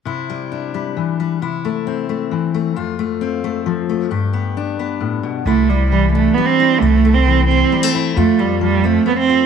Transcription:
<<
  \new Staff \with { instrumentName = "Cello" } { \time 3/4 \key c \major \tempo 4 = 133 r2. | r2. | r2. | r2. |
a8 g8 g8 a8 b16 c'8. | a8. c'8. c'4 r8 | a8 g8 g8 a8 b16 c'8. | }
  \new Staff \with { instrumentName = "Steel-string acoustic guitar" } { \time 3/4 \key c \major << { e'8 g8 d'8 g4 g8 | e'8 a8 c'8 a4 a8 | f'8 a8 c'8 a4 a8 | g'8 b8 d'8 b4. |
e'8 g4 d'8 g8 e'8 | e'8 a4 c'8 g16 a16 e'8 | f'8 a4 c'8 a8 f'8 | } \\ { c2 e4 | c2 e4 | f,2 f4 | g,2 a,8 b,8 |
c4 e2 | c4 e2 | f,4 f2 | } >> }
  \new Staff \with { instrumentName = "Upright bass" } { \clef bass \time 3/4 \key c \major r2. | r2. | r2. | r2. |
c,2 r4 | c,2 r4 | f,2 r4 | }
>>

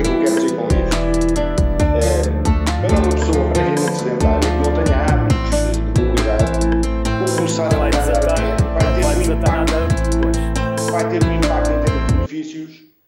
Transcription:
<<
  \new Staff \with { instrumentName = "Soft synth lead" } { \time 4/4 \key a \minor \tempo 4 = 137 r8 b'4 c''8 d''4 e''8 d''8 | r2 r8 c''8 r4 | r8 b'4 c''8 d''2 | r2 r8 c''8 r4 |
r8 b'4 c''8 d''4 e''8 d''8 | r2 r8 c''8 r4 | r8 a'4 b'8 c''2 | }
  \new Staff \with { instrumentName = "Nylon-string guitar" } { \time 4/4 \key a \minor <e e'>4 r8 <g g'>8 <e e'>4 <d' d''>4 | <d' d''>8 <f f'>8 r8 <a a'>8 <f f'>8 <a a'>4 <f f'>8 | <f f'>4 r8 <a a'>8 <f f'>4 <d' d''>4 | <c' c''>8 <d' d''>8 r8 <e e'>8 <c' c''>8 <e e'>4 <c' c''>8 |
<c' c''>4 r8 <e e'>8 <d' d''>4 <c' c''>4 | <c' c''>8 <d' d''>8 r8 <e e'>8 <c' c''>8 <e e'>4 <c' c''>8 | <c' c''>4 r8 <e e'>8 <d' d''>4 <c' c''>4 | }
  \new Staff \with { instrumentName = "Grand piano" } { \time 4/4 \key a \minor <e g b e' e''>8 g8 b8 e'8 e''8 e'8 b8 g8 | d8 f8 a8 d'8 f'8 d'8 a8 f8 | d8 f8 a8 d'8 f'8 d'8 a8 f8 | a,8 e8 a8 c'8 e'8 c'8 a8 e8 |
a,8 e8 a8 c'8 e'8 c'8 a8 e8 | a,8 e8 a8 c'8 e'8 c'8 a8 e8 | a,8 e8 a8 c'8 e'8 c'8 a8 e8 | }
  \new Staff \with { instrumentName = "808-style bass" } { \clef bass \time 4/4 \key a \minor e,,16 r4 r16 e,,2 e,,8 | d,4. d,8. a,16 d,4.~ | d,16 r4 r16 d,4. d,8 a,8 | a,,4. a,,4 a,,4.~ |
a,,16 r4 r16 a,,2 a,,8 | a,,4. a,,8. e,16 a,,4.~ | a,,16 r4 r16 a,,4. a,,8 e,8 | }
  \new DrumStaff \with { instrumentName = "Drums" } \drummode { \time 4/4 hh8 hho16 ss16 hh8 <hh bd>8 \tuplet 3/2 { <hc hh sn>16 r16 r16 hh16 hh16 hh16 } hh8 <hh bd>8 | <hh bd>8 hho8 hh8 <hh bd>8 \tuplet 3/2 { <hc hh sn>16 r16 r16 <hh bd>16 hh16 hh16 } hh16 ss16 hh8 | hh8 <hho ss>16 ss16 hh8 <hh bd>8 <hc hh sn>8 hh8 <hh bd>8 <hh bd>8 | <hh bd>8 hho8 hh8 <hh bd>8 \tuplet 3/2 { <hc hh sn>16 r16 r16 <hh bd>16 hh16 hh16 } hh16 ss16 hh8 |
hh8 hho16 ss16 hh8 <hh bd>8 \tuplet 3/2 { <hc hh sn>16 r16 r16 hh16 hh16 hh16 } hh8 <hh bd>8 | <hh bd>8 hho8 hh8 <hh bd>8 \tuplet 3/2 { <hc hh sn>16 r16 r16 <hh bd>16 hh16 hh16 } hh16 ss16 hh8 | hh8 <hho ss>16 ss16 hh8 <hh bd>8 <hc hh sn>8 hh8 <hh bd>8 <hh bd>8 | }
>>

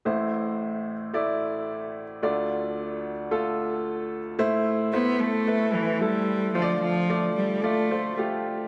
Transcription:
<<
  \new Staff \with { instrumentName = "Upright piano" } { \time 4/4 \key a \minor \tempo 4 = 111 <a e' c''>4. r8 <a e' d''>4. r8 | <a f' d''>4. r8 <a f' a'>4. r8 | <a e' c''>4 <a e' c''>4 <a e' b'>8 <a e' b'>8 <a e' a'>4 | <a f' c'' d''>4 <a f' d''>4 <a f' d''>8 <a f' c''>8 <a f' g'>4 | }
  \new Staff \with { instrumentName = "Upright piano" } { \clef bass \time 4/4 \key a \minor <a,, a,>1 | <d, d>1 | a,4. r2 r8 | d4. r2 r8 | }
  \new Staff \with { instrumentName = "Cello" } { \clef bass \time 4/4 \key a \minor r1 | r1 | r4 b8 a4 e8 g4 | f8 f4 g8 a4 r4 | }
>>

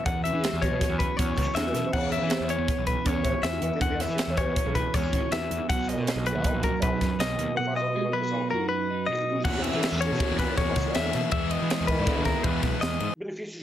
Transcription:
<<
  \new Staff \with { instrumentName = "Clean electric guitar" } { \time 5/4 \key fis \mixolydian \tempo 4 = 160 fis''8 e''4 cis''4 b'8 cis''4 e''4 | fis''8 e''4 cis''4 b'8 cis''4 e''4 | fis''8 e''4 cis''4 b'8 cis''4 e''4 | fis''8 dis''4 b'4 ais'8 b'4 dis''4 |
fis''8 dis''4 b'4 ais'8 b'4 dis''4 | fis''8 e''4 cis''4 b'8 cis''4 e''4 | e''8 dis''4 b'4 ais'8 b'4 dis''4 | }
  \new Staff \with { instrumentName = "Clean electric guitar" } { \time 5/4 \key fis \mixolydian << { e'4 gis16 b16 e'8 cis'8 e'8 b8 b16 cis'4~ cis'16 | r4 b8 e'8 b16 cis'16 e'8 b8 cis'4. | r4 b8 e'8 cis'8 e'8 gis16 b16 cis'4. | r4 ais8 fis'8 dis'8 fis'4 dis'4. |
r4 gis16 r16 e'16 fis'16 dis'8 fis'4 dis'4. | r1 r4 | r1 r4 | } \\ { e,4. fis4 e,4. e,4 | e,4. e4 e,4. e,4 | e,4. e4 e,4. e,4 | b,4. fis4 fis,4. b,4 |
b,4. fis4 fis,4. b,4 | r1 r4 | r1 r4 | } >> }
  \new Staff \with { instrumentName = "Overdriven electric guitar" } { \time 5/4 \key fis \mixolydian r1 r4 | r1 r4 | r1 r4 | r1 r4 |
r1 r4 | <e ais cis' fis'>2 <e ais cis' fis'>2. | <e gis b e'>2 <e gis b e'>2. | }
  \new Staff \with { instrumentName = "Picked electric bass" } { \clef bass \time 5/4 \key fis \mixolydian e,8. e16 r16 e,8 b,16 r16 e,8 r16 e,8 cis,16 r16 e,8 b,16 r16 | e,8. e16 r16 e,8 e,16 r16 b,,8 r16 e,8 gis,,16 r16 e,8 e,16 r16 | e,8. e16 r16 e,8 e,16 r16 b,,8 r16 e,8 gis,,16 r16 e,8 e,16 r16 | b,,8. b,16 r16 b,,8 dis,16 r16 ais,,8 r16 b,,8 fis,16 r16 b,,8 dis,16 r16 |
r1 r4 | e,8. e16 r16 e,8 b,16 r16 e,8 r16 e,8 cis,16 r16 e,8 b,16 r16 | e,8. e16 r16 e,8 gis,16 r16 dis,8 r16 e,8 b,,16 r16 e,8 gis,16 r16 | }
  \new DrumStaff \with { instrumentName = "Drums" } \drummode { \time 5/4 <hh bd>8 hh8 <hh sn>8 <hh bd>8 <hh bd sn>8 <hh bd>8 <hh bd>8 <hh bd>8 <hh sn>8 <hh sn>8 | <cymc bd>8 hh8 <hh sn>8 hh8 <hh bd sn>8 <hh bd>8 <hh bd>8 <hh bd>8 <hh sn>8 hh8 | <hh bd>8 <hh sn>8 <hh sn>8 <hh bd>8 <hh bd>8 <hh bd>8 <hh bd>8 <hh bd>8 <hh sn>8 hh8 | <hh bd>8 hh8 <hh sn>8 hh8 <hh bd>8 <hh bd>8 <hh bd>8 <hh bd sn>8 <hh sn>8 hh8 |
r4 r4 r4 r4 r4 | <cymc bd>8 cymr8 <cymr sn>8 cymr8 <bd cymr>8 <bd cymr sn>8 <bd cymr sn>8 <bd cymr sn>8 <cymr sn>8 <cymr sn>8 | <bd cymr>8 cymr8 <cymr sn>8 <bd cymr>8 <bd cymr sn>8 <bd cymr sn>8 <bd cymr>8 <bd cymr sn>8 <cymr sn>8 cymr8 | }
>>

